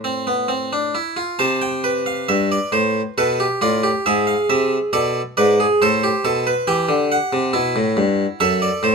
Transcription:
0.00 0.90 A2 medium
0.00 0.90 C5 medium
0.04 0.26 C4 medium
0.27 0.49 B3 medium
0.48 0.71 C4 medium
0.73 0.94 D4 medium
0.95 1.16 E4 medium
1.17 1.38 F4 medium
1.39 2.26 C3 medium
1.39 1.67 C5 medium
1.39 1.61 A5 medium
1.61 1.89 G5 medium
1.84 3.13 B4 medium
2.06 2.28 F5 medium
2.29 2.56 G2 medium
2.29 2.50 E5 medium
2.52 2.73 D5 medium
2.72 3.00 A2 medium
2.72 3.00 C5 medium
3.18 3.45 B2 medium
3.18 3.39 A4 medium
3.18 3.45 B4 medium
3.40 3.61 G4 medium
3.61 3.89 A2 medium
3.61 3.83 F4 medium
3.61 3.89 D5 medium
3.83 4.05 G4 medium
4.06 4.33 G#2 medium
4.06 4.91 G#4 medium
4.06 4.27 E5 medium
4.27 4.48 F5 medium
4.50 4.76 C3 medium
4.50 4.76 E5 medium
4.93 5.20 B2 medium
4.93 5.20 A4 medium
4.93 5.20 D5 medium
5.37 5.64 G#2 medium
5.37 5.58 B4 medium
5.37 5.64 D5 medium
5.60 5.80 G#4 medium
5.82 6.08 A2 medium
5.82 6.02 A4 medium
5.82 6.65 C5 medium
6.04 6.24 G4 medium
6.25 6.51 B2 medium
6.25 6.45 A4 medium
6.47 6.67 B4 medium
6.67 6.88 E3 medium
6.67 7.52 G4 medium
6.67 6.94 G5 medium
6.89 7.16 D3 medium
7.12 8.38 F#5 medium
7.33 7.53 C3 medium
7.53 7.75 B2 medium
7.53 8.38 E4 medium
7.76 7.97 A2 medium
7.97 8.24 G2 loud
8.40 8.68 F#2 loud
8.40 8.95 A4 medium
8.40 8.62 E5 medium
8.62 8.84 D5 medium
8.83 8.95 A2 medium
8.83 8.95 C5 medium

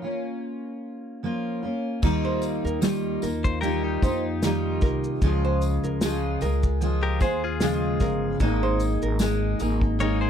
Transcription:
0.02 1.23 A#3 soft
0.02 1.23 C#4 soft
0.02 1.24 F4 soft
1.23 1.63 F3 soft
1.23 1.63 A#3 medium
1.23 1.63 C#4 medium
1.23 1.61 F4 medium
1.63 2.02 A#3 soft
1.63 2.03 C#4 soft
1.63 2.03 F4 soft
2.02 2.61 D#2 medium
2.02 2.80 D#3 medium
2.02 2.80 G3 medium
2.02 2.81 A#3 medium
2.02 2.81 D#4 loud
2.02 2.83 F4 loud
2.02 kick loud
2.02 crash medium
2.02 tambourine soft
2.25 2.42 C5 medium
2.42 tambourine medium
2.42 shaker medium
2.64 3.18 D#2 medium
2.64 2.82 A#4 medium
2.64 shaker soft
2.81 3.22 D#3 medium
2.81 3.22 G3 medium
2.81 3.22 A#3 medium
2.81 3.22 D#4 medium
2.81 3.21 F4 medium
2.81 snare loud
2.81 tambourine medium
2.81 shaker medium
3.22 3.98 D#2 medium
3.22 3.62 A#3 soft
3.22 3.62 D#4 medium
3.22 3.62 F4 medium
3.22 3.81 A#4 medium
3.22 tambourine medium
3.22 shaker soft
3.44 3.61 C5 medium
3.44 kick loud
3.44 shaker medium
3.61 4.02 G3 medium
3.61 4.02 A#3 medium
3.61 4.03 D#4 medium
3.61 4.02 F4 medium
3.61 3.83 G4 medium
3.61 3.83 A#4 loud
3.61 tambourine soft
3.61 shaker medium
3.84 5.00 D#4 medium
3.84 5.00 G4 medium
4.02 4.78 F2 loud
4.02 4.43 A#3 medium
4.02 4.43 D#4 medium
4.02 4.43 F4 medium
4.02 4.23 C5 medium
4.02 kick loud
4.02 tambourine medium
4.02 shaker soft
4.42 5.22 D#3 medium
4.42 5.23 G3 loud
4.42 5.23 A#3 medium
4.42 5.23 D#4 loud
4.42 5.24 F4 loud
4.42 snare loud
4.42 tambourine medium
4.42 shaker medium
4.81 5.19 C2 medium
4.81 5.03 A#4 medium
4.81 kick loud
4.81 snare soft
4.81 shaker soft
5.04 shaker soft
5.22 5.80 C#2 loud
5.22 6.01 C#3 medium
5.22 6.01 F3 medium
5.22 6.03 G#3 medium
5.22 6.02 F4 loud
5.22 6.04 G#4 medium
5.22 kick loud
5.22 tambourine soft
5.22 shaker medium
5.45 5.61 C5 medium
5.61 tambourine medium
5.61 shaker medium
5.84 6.38 C#2 medium
5.84 6.01 A#4 medium
5.84 shaker soft
6.01 6.42 C#3 medium
6.01 6.42 F3 medium
6.01 6.42 G#3 medium
6.01 6.42 F4 loud
6.01 6.40 G#4 medium
6.01 snare loud
6.01 tambourine loud
6.01 shaker medium
6.41 7.17 C#2 loud
6.41 6.81 G#3 soft
6.41 6.81 F4 medium
6.41 6.81 G#4 medium
6.41 7.00 A#4 medium
6.41 tambourine soft
6.41 shaker soft
6.63 kick medium
6.63 shaker medium
6.81 7.21 F3 medium
6.81 7.21 G#3 medium
6.81 7.21 F4 medium
6.81 7.19 G#4 medium
6.81 tambourine soft
6.81 shaker medium
7.03 7.20 G4 medium
7.03 7.20 A#4 medium
7.20 7.97 D#2 medium
7.20 7.60 G#3 medium
7.20 7.60 F4 medium
7.20 7.61 G#4 medium
7.20 7.42 G#4 medium
7.20 7.42 C5 medium
7.20 kick loud
7.20 tambourine medium
7.20 shaker soft
7.44 8.37 F4 medium
7.44 8.37 G#4 medium
7.60 8.40 C#3 medium
7.60 8.40 F3 loud
7.60 8.40 G#3 medium
7.60 8.41 F4 loud
7.60 8.41 G#4 loud
7.60 snare loud
7.60 tambourine medium
7.60 shaker medium
8.00 8.37 G1 medium
8.00 8.22 A#4 medium
8.00 kick medium
8.00 snare soft
8.00 tambourine soft
8.00 shaker medium
8.40 8.98 G#1 loud
8.40 9.19 G#3 medium
8.40 9.20 A#3 loud
8.40 9.20 D#4 medium
8.40 9.20 G#4 loud
8.40 kick loud
8.40 tambourine soft
8.40 shaker medium
8.63 8.80 C5 medium
8.80 tambourine medium
8.80 shaker medium
9.02 9.56 G#1 medium
9.02 9.20 A#4 medium
9.02 shaker medium
9.19 9.60 G#3 medium
9.19 9.60 A#3 medium
9.19 9.60 D#4 medium
9.19 9.59 G#4 medium
9.19 snare loud
9.19 tambourine medium
9.19 shaker medium
9.59 10.29 G#1 medium
9.59 9.99 A#3 medium
9.59 9.99 D#4 soft
9.59 10.00 G#4 medium
9.59 10.19 A#4 medium
9.59 tambourine medium
9.59 shaker medium
9.81 kick medium
9.99 10.29 G#3 medium
9.99 10.29 A#3 medium
9.99 10.29 D#4 medium
9.99 10.29 G#4 medium
9.99 10.21 A#4 medium
9.99 10.21 C#5 medium
9.99 shaker medium
10.21 10.29 G#4 medium
10.21 10.29 C5 medium

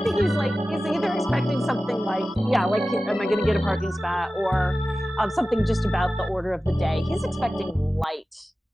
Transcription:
0.00 0.18 F#2 medium
0.00 2.32 F#3 soft
0.00 0.93 G#3 soft
0.00 2.33 D4 soft
0.00 0.21 G#4 medium
0.17 0.21 A#4 medium
0.21 1.26 G#2 medium
0.21 0.56 B4 medium
0.57 0.92 G#4 medium
0.95 2.33 G#3 medium
0.95 2.34 E4 medium
1.29 2.33 B2 medium
2.36 3.41 A2 medium
2.36 3.40 G3 soft
2.36 3.40 B3 soft
2.36 3.41 C#4 medium
2.73 3.08 C#5 medium
3.09 3.26 E5 medium
3.28 3.44 B4 medium
3.41 4.49 E2 medium
3.41 3.75 G3 soft
3.41 3.75 B3 soft
3.41 3.75 C#4 soft
3.41 3.61 A#4 medium
3.63 3.79 A4 medium
3.80 3.97 F#4 medium
3.98 4.15 A4 medium
4.13 4.17 G#4 medium
4.17 6.28 A4 medium
4.52 5.56 C#2 medium
5.59 6.64 A1 medium
6.66 7.71 E1 medium
6.66 7.70 F#3 soft
6.66 7.70 G#3 soft
6.66 7.70 D4 medium
7.75 8.04 F#1 medium

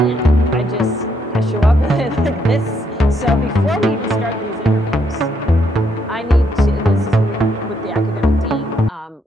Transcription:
0.00 0.15 B2 loud
0.25 0.42 D2 loud
0.53 0.70 B2 medium
0.80 0.90 A2 medium
1.35 1.61 A2 medium
1.63 1.80 D2 medium
1.90 2.07 C#3 medium
2.18 2.35 E2 medium
2.45 2.62 A2 medium
3.00 3.11 C#2 medium
3.28 3.45 C#2 loud
3.55 3.73 G2 medium
3.83 3.93 A2 medium
4.11 4.21 A2 medium
4.66 4.91 A2 medium
4.93 5.10 D2 loud
5.21 5.38 C#3 medium
5.48 5.65 E2 medium
5.75 5.93 A2 medium
6.31 6.41 C#2 loud
6.58 6.75 C#2 loud
6.86 7.03 G2 medium
7.13 7.24 A2 loud
7.41 7.51 A2 medium
7.96 8.21 A2 medium
8.23 8.40 D2 loud
8.51 8.68 C#3 medium
8.79 8.89 A2 medium

